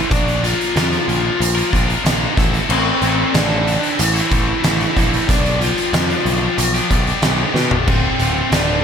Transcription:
Already playing: distorted electric guitar D3, lead electric guitar E4
0.10 picked electric bass A#1, distorted electric guitar A#2 F3 A#3 D4 F4 A#4, lead electric guitar D4 D5, kick, closed hi-hat
0.28 closed hi-hat
0.43 lead electric guitar F3 F4, distorted electric guitar A#3 D4 F4 A#4, closed hi-hat
0.61 closed hi-hat
0.75 picked electric bass F2, distorted electric guitar A#2 F3 A#3 D4 F4 A#4, snare, closed hi-hat
0.91 distorted electric guitar A#3 D4 F4 A#4, closed hi-hat
1.08 picked electric bass A#1, closed hi-hat
1.40 picked electric bass A#1, muted distorted electric guitar stroke, closed hi-hat
1.55 distorted electric guitar A#3 D4 F4 A#4, closed hi-hat
1.70 picked electric bass A#1, distorted electric guitar A#3 D4 F4 A#4, kick, closed hi-hat
1.90 closed hi-hat
2.03 picked electric bass A#1, distorted electric guitar A#2 F3 A#3 D4 F4 A#4, snare, closed hi-hat
2.20 distorted electric guitar A#3 D4 F4 A#4
2.35 picked electric bass A1, distorted electric guitar A2 E3 A3 C4 E4 A4, kick, snare, closed hi-hat
2.52 distorted electric guitar A3 C4 E4 A4, closed hi-hat
2.69 picked electric bass A1, distorted electric guitar A2 E3 A3 C4 E4 A4, lead electric guitar C4 C5, crash
3.02 picked electric bass A1, distorted electric guitar A3 C4 E4 A4, closed hi-hat
3.34 picked electric bass A1, distorted electric guitar A2 E3 A3 C4 E4 A4, lead electric guitar D4 D5, snare, closed hi-hat
3.50 distorted electric guitar A3 C4 E4 A4
3.67 closed hi-hat
3.83 closed hi-hat
3.99 picked electric bass A1, lead electric guitar E3 E4, muted distorted electric guitar stroke, closed hi-hat
4.14 distorted electric guitar A3 C4 E4 A4, closed hi-hat
4.30 picked electric bass A1, distorted electric guitar A3 C4 E4 A4, kick, closed hi-hat
4.62 picked electric bass A1, distorted electric guitar A2 E3 A3 C4 E4 A4, lead electric guitar E3 E4, snare, closed hi-hat
4.79 distorted electric guitar A3 C4 E4 A4, closed hi-hat
4.96 picked electric bass A#1, distorted electric guitar A3 C4 E4 A4, kick, snare, closed hi-hat
5.12 distorted electric guitar A3 C4 E4 A4, closed hi-hat
5.28 picked electric bass B1, distorted electric guitar G2 D3 G3 B3 D4 G4, lead electric guitar D4 D5, kick, closed hi-hat
5.46 closed hi-hat
5.61 lead electric guitar F3 F4, distorted electric guitar G3 B3 D4 G4, closed hi-hat
5.78 closed hi-hat
5.92 picked electric bass F2, distorted electric guitar G2 D3 G3 B3 D4 G4, snare, closed hi-hat
6.09 distorted electric guitar G3 B3 D4 G4, closed hi-hat
6.25 picked electric bass B1, closed hi-hat
6.58 picked electric bass B1, muted distorted electric guitar stroke, closed hi-hat
6.75 distorted electric guitar G3 B3 D4 G4, closed hi-hat
6.91 picked electric bass B1, distorted electric guitar G3 B3 D4 G4, kick, closed hi-hat
7.07 closed hi-hat
7.22 picked electric bass B1, distorted electric guitar G2 D3 G3 B3 D4 G4, snare, closed hi-hat
7.39 distorted electric guitar G3 B3 D4 G4
7.54 picked electric bass B2, distorted electric guitar G3 B3 D4 G4, snare
7.71 distorted electric guitar G3 B3 D4 G4, floor tom
7.87 picked electric bass D1, distorted electric guitar D2 A2 D3 A3 F4, lead electric guitar C4 C5, kick, crash
8.19 picked electric bass D1, distorted electric guitar A2 D3 A3 F4, closed hi-hat
8.51 picked electric bass D1, distorted electric guitar D2 A2 D3 A3 F4, lead electric guitar D4 D5, snare, closed hi-hat
8.68 distorted electric guitar D3 A3 F4

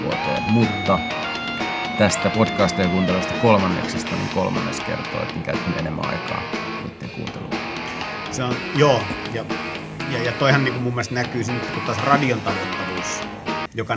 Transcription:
0.00 distorted electric guitar G#2 D#3
0.11 picked electric bass D#1, distorted electric guitar D#2 A#2 D#3, lead electric guitar G#5, kick, ride
0.24 kick
0.36 picked electric bass D#1, distorted electric guitar D#2 A#2, kick, ride
0.47 distorted electric guitar D#2 A#2, kick
0.60 picked electric bass D#1, distorted electric guitar D#2 A#2, snare, ride
0.64 lead electric guitar F#5
0.85 picked electric bass D#1, distorted electric guitar D#2 A#2, lead electric guitar F#5, kick, ride
0.97 distorted electric guitar D#2 A#2
1.10 picked electric bass D#1, distorted electric guitar D#2 A#2 D#3, lead electric guitar D#5, kick, ride
1.23 lead electric guitar F5, kick
1.35 picked electric bass D#1, distorted electric guitar D#2 A#2, kick, ride
1.48 distorted electric guitar D#2 A#2, kick
1.59 picked electric bass D#1, distorted electric guitar D#2 A#2 D#3, lead electric guitar F#5, snare, ride
1.84 picked electric bass C#2, distorted electric guitar D#2 A#2, lead electric guitar F#5, kick, ride
1.96 distorted electric guitar D#2 A#2
2.08 picked electric bass A#1, distorted electric guitar A#2 F3 A#3, lead electric guitar F5, kick, ride
2.22 kick
2.34 picked electric bass G#2, distorted electric guitar A#2 F3, kick, ride
2.45 distorted electric guitar A#2 F3, kick
2.58 picked electric bass A#1, distorted electric guitar A#2 F3, snare, ride
2.83 picked electric bass A#1, distorted electric guitar A#2 F3, kick, ride
2.95 distorted electric guitar A#2 F3
3.04 picked electric bass D#1, distorted electric guitar D#2, lead electric guitar D#5
3.08 distorted electric guitar A#2 D#3, kick, snare
3.21 snare
3.32 picked electric bass D#1, distorted electric guitar D#2 A#2, snare
3.44 distorted electric guitar D#2 A#2, snare
3.57 picked electric bass D#1, distorted electric guitar D#2 A#2 D#3, snare
3.70 snare
3.82 distorted electric guitar D#2 A#2, snare
3.94 distorted electric guitar D#2 A#2, snare
4.05 picked electric bass D#1, distorted electric guitar D#2 A#2 D#3, kick, crash, china
4.30 picked electric bass D#1, distorted electric guitar D#2 A#2, kick
4.54 picked electric bass C#2, distorted electric guitar C#3 G#3 C#4, snare, china
4.79 picked electric bass G#1, distorted electric guitar G#2 D#3 G#3, kick
5.04 picked electric bass D#1, distorted electric guitar D#2 A#2 D#3, kick, china
5.29 picked electric bass D#1, distorted electric guitar D#2 A#2, kick
5.53 picked electric bass A#1, distorted electric guitar A#2 F3 A#3, snare, china
5.78 picked electric bass D#1, distorted electric guitar D#2 A#2, kick
6.03 picked electric bass B1, distorted electric guitar B2 F#3 B3, kick, china
6.27 picked electric bass D#1, distorted electric guitar D#2 A#2 D#3, kick
6.53 picked electric bass A1, distorted electric guitar A2 E3 A3, snare, china
7.03 china
7.27 picked electric bass D#1, distorted electric guitar D#2 A#2, kick
7.51 picked electric bass D#1, distorted electric guitar D#2 A#2 D#3, snare, china
7.76 picked electric bass E1, distorted electric guitar E2 B2 E3, kick
8.01 picked electric bass G#1, distorted electric guitar G#2 D#3 G#3, kick, china
8.26 picked electric bass G#1, distorted electric guitar G#2 D#3, kick
8.51 picked electric bass F#2, distorted electric guitar F#3 C#4 F#4, snare, china
8.75 picked electric bass C#2, distorted electric guitar C#3 G#3 C#4, kick
9.00 picked electric bass G#1, distorted electric guitar G#2 D#3 G#3, kick, china
9.25 picked electric bass G#1, distorted electric guitar G#2 D#3, kick
9.49 picked electric bass D#2, distorted electric guitar D#3 A#3 D#4, snare, china
9.75 picked electric bass G#1, distorted electric guitar G#2 D#3, kick
10.00 picked electric bass E2, distorted electric guitar E3 B3 E4, kick, china
10.24 picked electric bass G#1, distorted electric guitar G#2 D#3 G#3, kick
10.49 picked electric bass D2, distorted electric guitar D3 A3 D4, snare, china
11.00 china
11.23 picked electric bass G#1, distorted electric guitar G#2 D#3, kick
11.48 picked electric bass G#1, distorted electric guitar G#2 D#3 G#3, high tom
11.62 snare
11.73 picked electric bass A1, distorted electric guitar A2 E3 A3, mid tom
11.86 kick
11.98 picked electric bass G#1, distorted electric guitar G#2 D#3 G#3, kick, crash, china
12.23 picked electric bass G#1, distorted electric guitar G#2 D#3, kick
12.47 picked electric bass F#2, distorted electric guitar F#3 C#4 F#4, snare, china
12.71 picked electric bass C#2, distorted electric guitar C#3 G#3 C#4, kick
12.96 picked electric bass G#1, distorted electric guitar G#2 D#3 G#3, kick, china
13.21 picked electric bass G#1, distorted electric guitar G#2 D#3, kick
13.46 picked electric bass D#2, distorted electric guitar D#3 A#3 D#4, snare, china

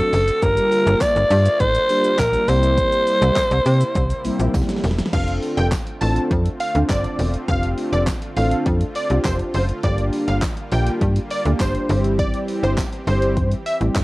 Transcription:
Already playing: supersaw synth D3 A3 C4 F#4, analog polysynth F#3 A3 C4 D4 F#4, alto saxophone A4
0.13 fm bass F#1, open hi-hat, shaker
0.28 closed hi-hat, shaker
0.42 fm bass G1, analog polysynth G3 A#3 D4 F4 G4, supersaw synth G3 A#3 F4, alto saxophone A#4, kick, closed hi-hat, shaker
0.57 closed hi-hat, shaker
0.72 open hi-hat, shaker
0.87 fm bass G1, closed hi-hat, shaker
1.01 alto saxophone D5, kick, snare, clap, closed hi-hat, tambourine, shaker
1.16 fm bass G1, closed hi-hat, shaker
1.31 fm bass G2, open hi-hat, shaker
1.46 closed hi-hat, shaker
1.60 fm bass A1, alto saxophone C5, kick, closed hi-hat, shaker
1.75 closed hi-hat, shaker
1.89 analog polysynth G3 A#3 D4 F4 G4, open hi-hat, shaker
2.04 closed hi-hat, shaker
2.19 fm bass A#1, alto saxophone A#4, kick, snare, clap, closed hi-hat, tambourine, shaker
2.33 closed hi-hat, shaker
2.48 fm bass C2, supersaw synth C3 A#3 E4, analog polysynth G3 A#3 C4 E4 G4, alto saxophone C5, open hi-hat, shaker
2.63 closed hi-hat, shaker
2.78 kick, closed hi-hat, shaker
2.92 closed hi-hat, shaker
3.07 open hi-hat, shaker
3.22 fm bass C2, closed hi-hat, shaker
3.36 kick, snare, clap, closed hi-hat, tambourine, shaker
3.51 fm bass C2, closed hi-hat, shaker
3.66 fm bass C3, open hi-hat, shaker
3.81 closed hi-hat, shaker
3.95 fm bass C2, kick, closed hi-hat, shaker
4.10 closed hi-hat, shaker
4.24 fm bass A#1, analog polysynth G3 A#3 C4 E4 G4, open hi-hat, shaker
4.39 fm bass A#1, closed hi-hat, shaker
4.54 fm bass C2, kick, snare, closed hi-hat, tambourine, shaker
4.62 snare
4.69 snare, closed hi-hat, shaker
4.76 snare
4.84 fm bass E1, snare, open hi-hat, shaker
4.91 snare
4.98 snare, closed hi-hat, shaker
5.06 snare
5.13 fm bass F1, supersaw synth D3 A3 C4 F4, analog polysynth C4 D4 F4 A4, digital synth lead F5, kick, closed hi-hat, crash
5.28 closed hi-hat
5.42 open hi-hat
5.57 fm bass F1, digital synth lead G5, closed hi-hat
5.72 kick, snare, clap, closed hi-hat, tambourine
5.87 closed hi-hat
6.01 fm bass A1, analog polysynth C4 D4 F4 A4, digital synth lead A5, open hi-hat
6.16 closed hi-hat
6.31 fm bass F2, kick, closed hi-hat
6.46 closed hi-hat
6.60 digital synth lead F5, open hi-hat
6.75 fm bass D2, analog polysynth C4 D4 F4 C5, closed hi-hat
6.89 fm bass G1, digital synth lead D5, kick, snare, clap, closed hi-hat, tambourine
7.04 closed hi-hat
7.19 fm bass E1, open hi-hat
7.34 closed hi-hat
7.48 fm bass F1, analog polysynth C4 D4 F4 G4, digital synth lead F5, kick, closed hi-hat
7.63 closed hi-hat
7.78 open hi-hat
7.93 fm bass F1, digital synth lead D5, closed hi-hat
8.07 kick, snare, clap, closed hi-hat, tambourine
8.22 closed hi-hat
8.36 fm bass A1, analog polysynth C4 D4 F4 A4, digital synth lead F5, open hi-hat
8.51 closed hi-hat
8.66 fm bass F2, kick, closed hi-hat
8.81 closed hi-hat
8.95 digital synth lead D5, open hi-hat
9.10 fm bass C2, analog polysynth C4 D4 F4 G4, closed hi-hat
9.25 fm bass F1, digital synth lead C5, kick, snare, clap, closed hi-hat, tambourine
9.39 closed hi-hat
9.54 fm bass F#1, digital synth lead C5, open hi-hat
9.69 closed hi-hat
9.83 fm bass G1, supersaw synth G3 A#3, analog polysynth A#3 D4 F4 G4, digital synth lead D5, kick, closed hi-hat
9.98 closed hi-hat
10.13 open hi-hat
10.28 fm bass G1, digital synth lead F5, closed hi-hat
10.42 kick, snare, clap, closed hi-hat, tambourine
10.57 closed hi-hat
10.72 fm bass A#1, analog polysynth A#3 D4 F4 G4, digital synth lead G5, open hi-hat
10.87 closed hi-hat
11.01 fm bass G2, kick, closed hi-hat
11.16 closed hi-hat
11.30 digital synth lead D5, open hi-hat
11.45 fm bass D2, analog polysynth A#3 D4 F4 G4, closed hi-hat
11.60 fm bass G1, digital synth lead C5, kick, snare, clap, closed hi-hat, tambourine
11.75 closed hi-hat
11.89 fm bass G1, supersaw synth E3 C4 G4, analog polysynth G3 C4 E4 G4, open hi-hat
12.04 closed hi-hat
12.19 digital synth lead D5, kick, closed hi-hat
12.34 closed hi-hat
12.48 open hi-hat
12.63 fm bass G1, digital synth lead C5, closed hi-hat
12.77 kick, snare, clap, closed hi-hat, tambourine
12.92 closed hi-hat
13.07 fm bass G1, analog polysynth G3 C4 E4 G4, digital synth lead C5, open hi-hat
13.22 closed hi-hat
13.37 fm bass G2, kick, closed hi-hat
13.51 closed hi-hat
13.66 digital synth lead E5, open hi-hat
13.80 fm bass A1, analog polysynth G3 C4 E4 G4, closed hi-hat
13.95 fm bass G1, kick, snare, clap, closed hi-hat, tambourine

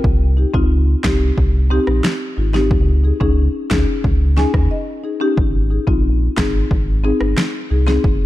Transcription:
0.04 sub bass C2, kick
0.37 marimba D#4 G4
0.54 sub bass C#2, marimba C4 D#4 F4, kick
1.04 sub bass C2, marimba C4 D#4 G4, finger snap, kick, snare
1.38 sub bass C2, kick
1.70 marimba C4 D#4 G4
1.87 sub bass A#1, cross-stick
2.04 finger snap, snare
2.37 sub bass G#1, marimba D#4 F4
2.54 marimba C4 D#4 G4, snare
2.71 sub bass C#2, kick
3.04 marimba D#4 G#4
3.20 sub bass C#2, marimba C#4 D#4 G#4, kick
3.70 sub bass C#2, marimba C#4 D#4 G#4, finger snap, kick, snare
4.04 sub bass C#2, kick
4.37 marimba C#4 D#4 G#4 G#5, snare
4.54 sub bass D#2, kick, cross-stick
4.71 marimba D#5
5.04 marimba D#4 G#4
5.20 marimba C#4 D#4 G4
5.37 sub bass G#1, kick
5.70 marimba D#4 G#4
5.87 sub bass A#1, marimba C4 D#4 F4, kick
6.37 sub bass G#1, marimba C4 D#4 G#4, finger snap, kick, snare
6.71 sub bass G#1, kick
7.04 marimba C4 D#4 G#4
7.21 sub bass G1, cross-stick
7.38 finger snap, snare
7.70 sub bass C2, marimba D#4 G#4
7.87 marimba C4 D#4 G#4, snare
8.04 sub bass F1, kick

